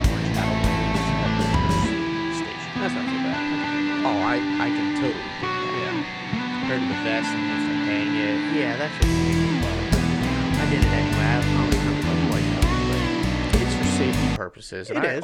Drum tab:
CC |------------|------------|------------|------------|
RD |------------|------------|------------|------------|
HH |x-x-x-------|------------|------------|------------|
SD |------o--o-o|------------|------------|------------|
T1 |-------o----|------------|------------|------------|
FT |----------o-|------------|------------|------------|
BD |o---o-------|------------|------------|------------|

CC |------------|x-----------|------------|------------|
RD |------------|--x-x-x-x-x-|x-x-x-x-x-x-|x-x-x-x-x-x-|
HH |------------|------------|------------|------------|
SD |------------|------o-----|------o-----|------o-----|
T1 |------------|------------|------------|------------|
FT |------------|------------|------------|------------|
BD |------------|o-----o-----|o-----o-----|o-----o-----|